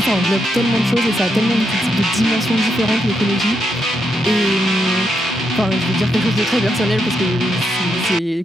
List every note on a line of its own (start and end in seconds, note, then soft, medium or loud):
0.02 0.11 F3 medium
0.02 0.12 C4 loud
0.13 0.23 C3 medium
0.13 0.23 G3 medium
0.24 0.33 G3 loud
0.24 0.33 D4 loud
0.34 0.44 C3 medium
0.34 0.44 G3 medium
0.44 0.54 C4 loud
0.44 0.54 G4 loud
0.54 0.64 C3 medium
0.54 0.64 G3 medium
0.65 0.74 C3 medium
0.65 0.75 G3 medium
0.75 0.92 C3 medium
0.75 0.92 G3 medium
0.96 1.06 F3 medium
0.96 1.07 C4 loud
1.07 1.18 C3 medium
1.07 1.16 G3 medium
1.17 1.27 G3 medium
1.17 1.28 D4 loud
1.28 1.38 C3 medium
1.28 1.39 G3 medium
1.40 1.49 C3 medium
1.40 1.50 G3 medium
1.50 1.59 C3 medium
1.50 1.59 G3 medium
1.60 1.70 C3 medium
1.60 1.71 G3 medium
1.70 1.80 E2 medium
1.70 1.81 B2 loud
1.82 1.91 E2 medium
1.82 1.92 B2 medium
1.92 2.03 E2 medium
1.92 2.01 B2 medium
2.02 2.12 B2 medium
2.02 2.13 F#3 loud
2.13 2.23 E2 medium
2.13 2.24 B2 medium
2.24 2.33 G2 medium
2.24 2.34 D3 medium
2.36 2.46 E2 medium
2.36 2.46 B2 medium
2.47 2.56 E2 medium
2.47 2.56 B2 medium
2.57 2.66 E2 medium
2.57 2.66 B2 loud
2.67 2.77 E2 medium
2.67 2.78 B2 medium
2.79 2.88 E2 medium
2.79 2.88 B2 medium
2.88 2.97 G2 loud
2.88 2.98 D3 medium
2.99 3.08 E2 medium
2.99 3.09 B2 medium
3.09 3.19 E2 medium
3.09 3.19 B2 medium
3.20 3.28 E2 medium
3.20 3.28 B2 medium
3.29 3.40 E2 medium
3.29 3.39 B2 medium
3.40 3.50 A#2 medium
3.40 3.50 F3 loud
3.51 3.61 E2 medium
3.51 3.59 B2 medium
3.60 3.71 B2 loud
3.60 3.71 F#3 loud
3.71 3.82 E2 medium
3.71 3.81 B2 medium
3.82 3.92 E3 loud
3.82 3.92 B3 loud
3.92 4.01 E2 medium
3.92 4.02 B2 medium
4.02 4.11 E2 medium
4.02 4.12 B2 medium
4.13 4.24 E2 medium
4.13 4.24 B2 medium
4.24 4.45 A#2 medium
4.24 4.45 F3 loud
4.24 4.45 A#3 loud
4.45 4.66 E2 medium
4.45 4.66 B2 medium
4.45 4.66 E3 loud
4.66 4.86 A2 loud
4.66 4.87 E3 loud
4.66 4.87 A3 loud
4.86 5.07 A#2 loud
4.86 5.08 F3 loud
4.86 5.08 A#3 loud
5.07 5.28 E2 medium
5.07 5.28 B2 medium
5.07 5.29 E3 loud
5.29 5.39 E2 medium
5.29 5.39 B2 medium
5.40 5.49 E2 medium
5.40 5.49 B2 medium
5.50 5.70 E2 medium
5.50 5.70 B2 medium
5.72 5.81 E2 medium
5.72 5.80 B2 medium
5.82 5.93 E2 medium
5.82 5.93 B2 medium
5.94 6.13 E2 medium
5.94 6.12 B2 medium
6.14 6.24 E2 medium
6.14 6.24 B2 medium
6.25 6.36 E2 medium
6.25 6.36 B2 medium
6.37 6.57 E2 medium
6.37 6.56 B2 medium
6.37 6.57 E3 medium
6.57 6.67 E2 medium
6.57 6.66 B2 medium
6.68 6.77 E2 medium
6.68 6.77 B2 medium
6.78 6.98 E2 medium
6.78 6.97 B2 medium
6.98 7.10 E2 medium
6.98 7.09 B2 medium
7.10 7.18 E2 medium
7.10 7.19 B2 medium
7.19 7.39 E2 medium
7.19 7.40 B2 medium
7.41 7.51 E2 medium
7.41 7.51 B2 medium
7.52 7.63 E2 medium
7.52 7.60 B2 medium
7.61 7.82 B2 medium
7.61 7.82 F#3 loud
7.61 7.83 B3 loud
7.83 7.93 B2 medium
7.83 7.93 F#3 medium
7.94 8.03 B2 medium
7.94 8.04 F#3 medium
8.03 8.19 A2 medium
8.03 8.19 E3 loud
8.03 8.19 A3 loud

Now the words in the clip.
ça englobe tellement de choses et ça a tellement de, dimensions différentes l'écologie. Et hum, enfin, je vais dire quelque chose de très personnel parce que c'est